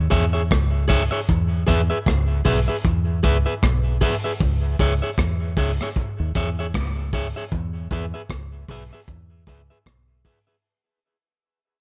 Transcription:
0.00 0.11 D#2 medium
0.10 0.48 E2 medium
0.10 0.24 G#4 medium
0.10 0.24 C#5 medium
0.10 0.25 E5 loud
0.10 kick medium
0.10 closed hi-hat medium
0.33 0.42 G#4 soft
0.33 0.41 C#5 medium
0.33 0.41 E5 medium
0.51 1.09 C#2 loud
0.51 kick loud
0.51 cross-stick loud
0.88 1.02 G#4 medium
0.88 1.02 C#5 loud
0.88 1.03 E5 loud
0.88 kick loud
0.88 open hi-hat medium
1.11 1.20 G#4 medium
1.11 1.19 C#5 medium
1.11 1.19 E5 medium
1.29 1.65 E2 loud
1.29 kick loud
1.29 hi-hat pedal medium
1.67 1.89 E2 loud
1.67 1.80 G#4 medium
1.67 1.81 B4 medium
1.67 1.81 E5 loud
1.67 kick medium
1.67 closed hi-hat medium
1.90 1.98 G#4 medium
1.90 1.98 B4 medium
1.90 1.97 E5 medium
2.06 2.43 C#2 medium
2.06 kick loud
2.06 cross-stick loud
2.45 2.67 B1 medium
2.45 2.58 G#4 medium
2.45 2.58 B4 medium
2.45 2.59 E5 loud
2.45 kick medium
2.45 open hi-hat medium
2.68 2.76 G#4 soft
2.68 2.76 B4 medium
2.68 2.75 E5 medium
2.85 3.21 E2 medium
2.85 kick loud
2.85 hi-hat pedal medium
3.23 3.45 C#2 medium
3.23 3.36 G#4 medium
3.23 3.37 B4 medium
3.23 3.37 E5 medium
3.23 kick loud
3.23 closed hi-hat medium
3.46 3.54 G#4 medium
3.46 3.53 B4 medium
3.46 3.53 E5 medium
3.63 3.99 B1 medium
3.63 kick loud
3.63 cross-stick loud
4.01 4.14 G#4 medium
4.01 4.15 B4 medium
4.01 4.15 E5 loud
4.01 kick loud
4.01 open hi-hat medium
4.24 4.32 G#4 medium
4.24 4.32 B4 medium
4.24 4.31 E5 medium
4.41 4.77 C#2 loud
4.41 kick loud
4.79 5.01 C#2 medium
4.79 4.92 G#4 medium
4.79 4.93 C#5 medium
4.79 4.93 E5 medium
4.79 kick medium
4.79 open hi-hat soft
5.02 5.10 G#4 soft
5.02 5.10 C#5 medium
5.02 5.09 E5 medium
5.18 5.54 E2 medium
5.18 kick loud
5.18 cross-stick loud
5.18 hi-hat pedal medium
5.57 5.78 C#2 medium
5.57 5.70 G#4 medium
5.57 5.71 C#5 medium
5.57 5.71 E5 medium
5.57 kick medium
5.57 open hi-hat medium
5.81 5.89 G#4 medium
5.81 5.88 C#5 medium
5.81 5.88 E5 medium
5.81 cross-stick medium
5.96 kick loud
5.96 hi-hat pedal medium
6.20 6.34 D#2 medium
6.35 6.72 E2 medium
6.35 6.48 G#4 medium
6.35 6.49 C#5 medium
6.35 6.49 E5 medium
6.35 kick loud
6.35 closed hi-hat medium
6.59 6.66 G#4 soft
6.59 6.66 C#5 medium
6.59 6.66 E5 medium
6.74 7.32 C#2 medium
6.74 kick loud
6.74 cross-stick loud
7.13 7.26 G#4 medium
7.13 7.27 C#5 medium
7.13 7.27 E5 medium
7.13 kick medium
7.13 open hi-hat medium
7.36 7.44 G#4 medium
7.36 7.44 C#5 medium
7.36 7.43 E5 medium
7.51 7.89 E2 loud
7.51 kick loud
7.51 hi-hat pedal medium
7.91 8.13 E2 loud
7.91 8.04 G#4 medium
7.91 8.05 B4 medium
7.91 8.05 E5 medium
7.91 kick medium
7.91 closed hi-hat medium
8.14 8.22 G#4 soft
8.14 8.21 B4 medium
8.14 8.21 E5 medium
8.30 8.66 C#2 medium
8.30 kick loud
8.30 cross-stick loud
8.68 8.90 B1 medium
8.68 8.82 G#4 medium
8.68 8.83 B4 medium
8.68 8.83 E5 medium
8.68 kick medium
8.68 open hi-hat medium
8.93 9.00 G#4 medium
8.93 9.00 B4 medium
8.93 8.99 E5 medium
9.08 9.44 E2 medium
9.08 kick loud
9.08 hi-hat pedal medium
9.47 9.69 C#2 medium
9.47 9.60 G#4 medium
9.47 9.61 B4 medium
9.47 9.61 E5 medium
9.47 kick medium
9.47 closed hi-hat medium
9.70 9.78 G#4 soft
9.70 9.77 B4 soft
9.70 9.77 E5 medium
9.86 10.23 B1 medium
9.86 kick loud
9.86 cross-stick loud
10.25 10.38 G#4 medium
10.25 10.38 B4 medium
10.25 10.38 E5 medium
10.25 kick medium
10.25 open hi-hat medium
10.47 10.55 G#4 medium
10.47 10.55 B4 medium
10.47 10.55 E5 medium

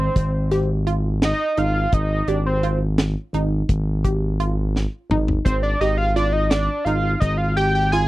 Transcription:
0.00 0.70 C5 medium
0.16 1.33 G#1 loud
0.16 kick loud
0.16 closed hi-hat medium
0.51 0.81 G4 medium
0.51 snare soft
0.51 closed hi-hat medium
0.87 1.45 F4 medium
0.87 closed hi-hat medium
1.22 1.60 D#5 loud
1.22 snare loud
1.22 closed hi-hat medium
1.57 1.87 G#1 medium
1.57 1.87 D#4 medium
1.57 1.95 F5 loud
1.57 closed hi-hat medium
1.93 2.22 G#1 loud
1.93 2.29 D#5 loud
1.93 kick loud
1.93 closed hi-hat medium
2.28 3.15 G#1 medium
2.28 2.57 G4 medium
2.28 2.46 D5 medium
2.28 closed hi-hat medium
2.46 2.79 C5 medium
2.63 3.22 F4 medium
2.63 closed hi-hat medium
2.98 snare loud
2.98 closed hi-hat medium
3.33 3.63 G#1 medium
3.33 3.63 D#4 medium
3.33 closed hi-hat medium
3.69 4.86 G#1 loud
3.69 kick loud
3.69 closed hi-hat medium
4.04 4.34 G4 medium
4.04 kick medium
4.04 closed hi-hat medium
4.40 4.98 F4 medium
4.40 closed hi-hat medium
4.76 snare medium
5.10 5.39 G#1 medium
5.10 5.40 D#4 medium
5.10 mid tom medium
5.28 floor tom medium
5.45 5.75 G#1 loud
5.45 5.62 C5 medium
5.45 kick loud
5.45 closed hi-hat medium
5.63 5.80 D5 medium
5.81 6.68 G#1 medium
5.81 6.10 G4 medium
5.81 5.97 D#5 medium
5.81 snare soft
5.81 closed hi-hat medium
5.98 6.15 F5 medium
6.16 6.75 F4 medium
6.16 6.28 D5 loud
6.16 closed hi-hat medium
6.28 6.34 D5 medium
6.33 6.49 D#5 medium
6.50 6.86 D5 medium
6.50 snare loud
6.50 closed hi-hat medium
6.85 7.15 G#1 medium
6.85 7.16 D#4 medium
6.85 7.20 F5 medium
6.85 closed hi-hat medium
7.20 8.07 G#1 loud
7.20 7.39 D#5 loud
7.20 kick loud
7.20 closed hi-hat medium
7.37 7.56 F5 medium
7.57 7.87 G4 medium
7.57 7.74 G5 loud
7.57 closed hi-hat medium
7.75 7.91 G5 medium
7.92 8.07 F4 medium
7.92 8.07 G#5 loud
7.92 closed hi-hat medium

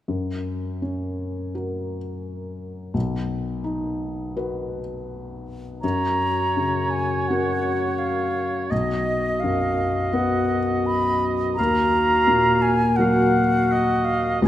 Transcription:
0.08 2.90 F#2 soft
0.82 1.96 C#4 soft
1.55 2.91 F#4 soft
1.55 2.91 A#4 soft
2.94 5.78 B1 soft
3.64 4.78 D#4 soft
4.37 5.79 F#4 soft
4.37 5.79 B4 soft
5.81 8.67 F#2 soft
5.81 11.55 F#4 soft
5.81 8.72 C#5 soft
5.81 6.92 A#5 medium
6.56 7.72 C#3 soft
6.90 7.29 G#5 soft
7.28 8.68 C#4 soft
7.28 8.68 F#4 soft
7.28 8.68 A#4 soft
7.28 8.00 F#5 soft
7.98 8.68 F5 soft
8.69 11.54 B1 soft
8.69 9.41 D#5 medium
8.69 11.58 D#5 soft
9.40 10.58 F#2 soft
9.40 10.15 F5 medium
10.13 11.54 B3 soft
10.13 11.54 F#4 soft
10.13 11.54 B4 soft
10.13 10.88 F#5 medium
10.86 11.25 B5 medium
11.55 12.80 F#4 medium
11.55 12.83 F5 medium
11.55 12.63 A#5 medium
11.59 14.41 D#2 soft
12.27 13.41 A#2 soft
12.62 12.98 G#5 medium
12.96 14.40 F#3 soft
12.96 14.40 F#4 medium
12.96 14.41 F#4 soft
12.96 14.41 A#4 soft
12.96 14.06 F#5 medium
13.00 13.73 F5 soft
13.72 14.45 D#5 soft
14.05 14.43 F5 medium
14.42 14.48 C#2 soft
14.42 14.48 F#4 soft
14.42 14.48 G#5 medium

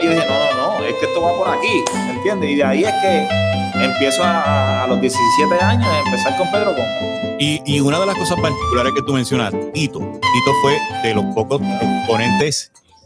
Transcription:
0.00 0.19 C3 medium
0.00 0.11 F5 medium
0.06 0.22 A3 medium
0.06 0.22 D4 soft
0.06 0.22 F4 soft
0.06 0.23 A4 medium
0.06 0.19 E5 loud
0.17 0.22 D5 medium
0.17 0.52 E5 loud
0.28 0.44 A3 medium
0.28 0.44 D4 medium
0.28 0.44 F4 medium
0.28 0.45 A4 medium
0.50 0.89 C3 medium
0.50 0.69 D5 medium
0.73 0.92 A3 medium
0.73 0.80 D5 medium
0.78 0.92 D4 medium
0.78 0.93 F4 medium
0.78 0.93 A4 medium
0.78 1.47 C5 loud
1.01 1.35 C3 medium
1.24 1.38 A3 medium
1.24 1.38 D4 medium
1.24 1.39 F4 soft
1.24 1.39 A4 medium
1.46 1.60 A3 medium
1.46 1.60 D4 medium
1.46 1.61 F4 medium
1.46 1.61 A4 medium
1.46 1.96 B4 medium
1.67 2.04 C3 medium
1.92 2.08 G3 medium
1.92 2.07 B3 medium
1.92 2.08 E4 medium
1.92 2.08 G4 medium
1.92 2.17 A4 medium
2.15 2.50 C3 medium
2.15 2.39 B4 medium
2.39 2.53 G3 medium
2.39 2.54 B3 medium
2.39 2.54 E4 soft
2.39 2.54 G4 medium
2.61 2.75 G3 medium
2.61 2.76 B3 medium
2.61 2.76 E4 medium
2.61 2.76 G4 medium
2.84 3.20 C3 medium
2.84 3.32 G5 loud
3.06 3.22 G3 medium
3.06 3.22 C4 medium
3.06 3.23 E4 medium
3.06 3.23 G4 medium
3.29 3.64 G2 medium
3.29 3.54 E5 medium
3.52 3.68 G3 medium
3.52 3.68 C4 medium
3.52 3.68 E4 soft
3.52 3.69 G4 medium
3.52 3.73 G5 loud
3.74 3.89 G3 medium
3.74 3.90 C4 medium
3.74 3.90 E4 medium
3.74 3.90 G4 medium
3.74 3.96 F5 medium
3.95 4.34 C3 medium
3.95 4.24 E5 medium
4.21 4.37 G3 medium
4.21 4.38 C4 medium
4.21 4.38 E4 medium
4.21 4.38 G4 medium
4.21 4.46 D5 medium
4.44 4.80 G2 medium
4.44 4.91 E5 medium
4.67 4.83 G3 soft
4.67 4.83 C4 soft
4.67 4.83 E4 medium
4.67 4.84 G4 medium
4.89 5.05 G3 medium
4.89 5.05 C4 medium
4.89 5.05 E4 medium
4.89 5.06 G4 medium
5.13 5.50 C3 medium
5.13 5.58 B5 loud
5.37 5.53 G3 medium
5.37 5.53 C4 medium
5.37 5.53 E4 medium
5.37 5.54 G4 medium
5.59 5.95 G2 medium
5.59 5.70 A5 medium
5.83 5.99 G3 medium
5.83 5.99 C4 soft
5.83 5.99 E4 soft
5.83 6.00 G4 medium
5.83 6.07 C6 loud
6.04 6.20 G3 medium
6.04 6.20 C4 medium
6.04 6.21 E4 medium
6.04 6.21 G4 medium
6.04 6.30 A5 loud
6.28 6.65 C3 medium
6.28 6.55 G5 loud
6.53 6.69 A3 medium
6.53 6.69 C4 medium
6.53 6.70 E4 medium
6.53 6.70 A4 medium
6.53 6.78 F5 medium
6.76 7.12 C3 medium
6.76 7.22 E5 medium
7.00 7.15 A3 medium
7.00 7.15 C4 soft
7.00 7.15 E4 medium
7.00 7.16 A4 medium
7.22 7.37 A3 medium
7.22 7.37 C4 medium
7.22 7.37 E4 medium
7.22 7.37 A4 medium
7.45 7.81 C3 medium
7.69 7.84 A3 medium
7.69 7.84 C4 medium
7.69 7.85 E4 medium
7.69 7.85 A4 medium
7.92 8.26 C3 medium
7.92 8.16 C6 medium
8.15 8.30 A3 medium
8.15 8.30 C4 soft
8.15 8.31 E4 soft
8.15 8.31 A4 medium
8.15 8.39 A5 medium
8.37 8.52 A3 medium
8.37 8.52 C4 medium
8.37 8.52 E4 medium
8.37 8.52 A4 medium
8.37 8.62 C6 medium
8.60 8.96 C3 medium
8.60 8.86 D6 medium
8.86 9.00 A3 medium
8.86 9.01 D4 soft
8.86 9.01 F4 medium
8.86 9.01 A4 medium
9.06 9.41 C3 medium
9.31 9.45 A3 medium
9.31 9.46 D4 medium
9.31 9.46 F4 medium
9.31 9.46 A4 medium
9.52 9.67 A3 medium
9.52 9.67 D4 medium
9.52 9.67 F4 medium
9.52 9.67 A4 medium
9.73 10.10 C3 medium
10.00 10.15 A3 medium
10.00 10.15 D4 medium
10.00 10.15 F4 medium
10.00 10.16 A4 medium
10.22 10.57 C3 medium
10.22 10.28 C6 loud
10.27 10.36 B5 medium
10.35 10.49 C6 loud
10.46 10.60 A3 medium
10.46 10.61 D4 medium
10.46 10.61 F4 soft
10.46 10.61 A4 medium
10.46 10.72 B5 medium
10.66 10.81 A3 medium
10.66 10.82 D4 medium
10.66 10.82 F4 medium
10.66 10.83 A4 medium
10.70 10.91 A5 loud
10.89 11.26 C3 medium
10.89 11.15 G5 medium
11.14 11.29 G3 medium
11.14 11.30 B3 medium
11.14 11.30 E4 medium
11.14 11.30 G4 medium
11.37 11.72 C3 medium
11.58 11.74 G3 medium
11.58 11.75 B3 medium
11.58 11.75 E4 medium
11.58 11.75 G4 medium
11.64 12.07 G5 medium
11.81 11.96 G3 medium
11.81 11.96 B3 medium
11.81 11.97 E4 medium
11.81 11.97 G4 medium
12.02 12.40 C3 medium
12.02 12.41 A5 loud
12.26 12.41 G3 medium
12.26 12.41 C4 medium
12.26 12.41 E4 medium
12.26 12.41 G4 medium

